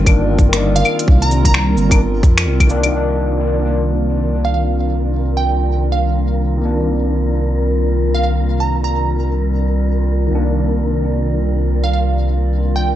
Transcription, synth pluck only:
0.76 F5
0.85 F5
1.22 A#5
1.45 A#5
4.45 F5
4.54 F5
5.37 G5
5.92 F5
8.15 F5
8.23 F5
8.60 A#5
8.84 A#5
11.84 F5
11.93 F5
12.76 G5

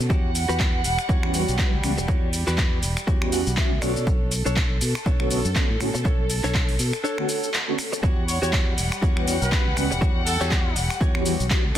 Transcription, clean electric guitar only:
0.10 F#4 G4 C#5
0.49 F#4 G4 B4
1.09 F#4 G4 C#5
1.98 muted clean electric guitar stroke
2.08 F#4 G4 C#5
2.47 F#4 G4 B4
3.07 F#4 G4 C#5
3.33 F#5
3.57 E5
3.82 D4 A4 C#5 D5
4.45 D4 A4 C#5
5.06 D4 A4 C#5
5.94 muted clean electric guitar stroke
6.05 D4 A4 C#5
6.44 D4 A4 C#5
7.04 D4 A4 C#5
7.92 muted clean electric guitar stroke
8.03 F#4 G4 C#5
8.42 F#4 G4 C#5
9.02 F#4 G4 C#5
9.91 muted clean electric guitar stroke
10.01 F#4 G4 C#5
10.41 F#4 G4 C#5
11.01 F#4 G4 C#5

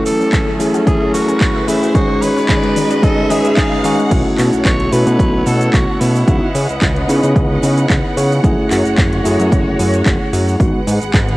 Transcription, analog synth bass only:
4.11 B1
4.39 B2
4.53 B1
4.65 B1
4.92 B2
5.07 B2
5.19 B1
5.46 B2
5.74 B1
6.01 B2
6.28 C#2
6.55 C#3
6.69 C#2
6.82 C#2
7.09 C#3
7.23 C#3
7.36 C#2
7.63 C#3
7.90 C#2
8.17 C#3
8.44 F#1
8.71 F#2
8.85 F#1
8.98 F#1
9.25 F#2
9.39 F#2
9.52 F#1
9.79 F#2
10.06 F#1
10.33 F#2
10.60 G#1
10.87 G#2
11.02 G#1
11.14 G#1

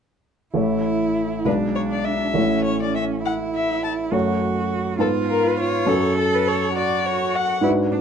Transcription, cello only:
0.56 E4
1.47 D4
2.36 C#4
3.24 E4
4.13 F#4
5.00 F4
5.89 A4
6.76 F#4
7.63 E4
7.92 D4

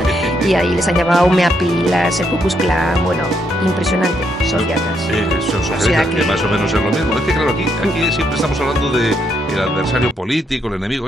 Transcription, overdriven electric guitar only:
0.04 E3 B3 E4 G4
0.41 E3 B3 E4 G4
0.59 B3 E4 G4
1.14 E3 B3 E4 G4
1.31 B3 E4 G4
1.50 F#3 A3 D4 F#4
1.87 F#3 A3 D4 F#4
2.05 A3 D4 F#4
2.59 F#3 A3 D4 F#4
2.77 A3 D4 F#4
2.95 F#3 A3 D4 F#4
3.31 F#3 A3 D4 F#4
3.49 A3 D4 F#4
4.04 F#3 A3 D4 F#4
4.21 A3 D4 F#4
4.40 A2 E3 G3 C#4 G4
4.76 A2 E3 G3 C#4 G4
4.96 G3 C#4 G4
5.49 E3 G3 C#4 G4
5.68 G3 C#4 G4
5.85 A2 E3 G3 C#4 G4
6.21 A2 E3 G3 C#4 G4
6.40 G3 C#4 G4
6.94 E3 G3 C#4 G4
7.12 D3 A3 D4 F#4
7.30 D3 A3 D4 F#4
7.65 D3 A3 D4 F#4
7.83 A3 D4 F#4
8.38 D3 A3 D4 F#4
8.57 A3 D4 F#4
8.74 D3 A3 D4 F#4
9.11 D3 A3 D4 F#4
9.29 A3 D4 F#4
9.84 D3 A3 D4 F#4
10.01 A3 D4 F#4

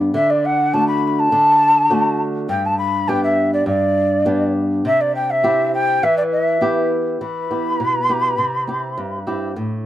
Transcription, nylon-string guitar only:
Already playing: G2 B3 D4 G4
0.14 D3
0.73 A3 D4 F#4
1.32 D3
1.90 A3 D4 F#4
2.49 G2
3.08 B3 D4 G4
3.66 G2
4.25 B3 D4 G4
4.85 C3
5.44 C4 E4 G4
6.03 E3
6.61 B3 E4 G4
7.21 E3
7.50 B3 E4 G4
7.80 B2
8.09 B3 E4 G4
8.38 C3
8.67 C4 E4 G4
8.98 G2
9.27 C4 E4 G4
9.56 A2

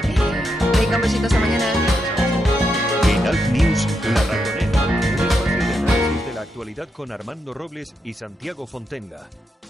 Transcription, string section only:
Already playing: D#3 G#3 C#4
0.16 A#3 F4
1.30 D#3 C#4 F#4 G#4
2.16 G#3 A#3 C#4
3.30 D#3 C#4
4.74 A#3 F4
5.88 D#3 C#4 F4 F#4 G#4

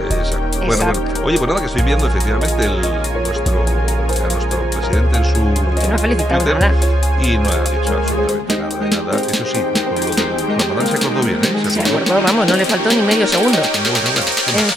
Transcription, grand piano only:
0.10 D#5
0.74 C5
1.15 A#4
1.47 G4
1.78 F5
2.41 D#5
2.83 D#5
3.15 C#5
3.46 C#5
4.09 C5
4.51 C5
4.83 A#4
5.14 F5
5.77 D#5
6.19 D#5
6.51 C#5
6.82 C#5
7.45 C5
7.87 A#4
8.18 G#4
8.50 D#4 D#5
9.13 C4 C5
9.55 C4 C5
9.86 C4 C5
10.17 C4 C5
10.80 A#3 A#4
11.22 A#3 A#4
11.54 G#3 G#4
11.85 C#4 C#5
12.48 C4 C5
12.90 C4 C5
13.22 A#3 A#4
13.53 D#4 D#5
14.16 C4 C5
14.58 A#3 A#4

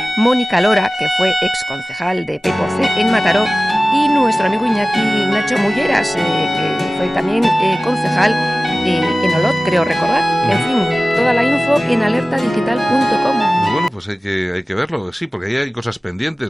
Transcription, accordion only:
2.45 A2 A3 F#4
4.94 C#3
7.44 D#3 B3
9.94 B2 G#3 E4
12.42 C#3 F3 D#4

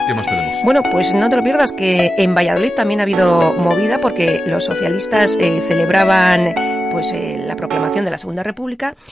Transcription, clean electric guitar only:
0.00 G#5
0.28 F#5
0.85 F#5
1.99 E5
2.57 C#5
3.42 C#5
3.71 D5
4.28 C#5
4.71 B4
5.14 A4
5.43 C#5
5.71 C#5
6.00 E5
6.57 F#5

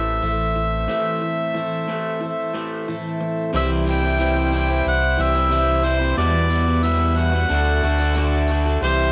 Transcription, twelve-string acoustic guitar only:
Already playing: A3 C4 E4
0.22 A2 E3 A3 C4 E4
0.88 A2 E3 A3 C4 E4
1.55 A2 E3 A3 C4 E4
1.89 A3 C4 E4
2.21 E3 A3 C4 E4
2.55 A3 C4 E4
2.88 A2 E3 A3 C4 E4
3.53 C3 E3 G3 C4 E4
4.19 E3 G3 C4 E4
4.52 G3 C4 E4
5.18 G3 C4 E4
5.51 E3 G3 C4 E4
6.18 E2 B2 E3 G3 B3 F#4
6.84 E3 G3 B3 F#4
7.17 E3 G3 B3 F#4
7.51 D3 A3 D4 F#4
7.83 A3 D4 F#4
8.17 D3 A3 D4 F#4
8.82 C3 E3 G3 C4 E4

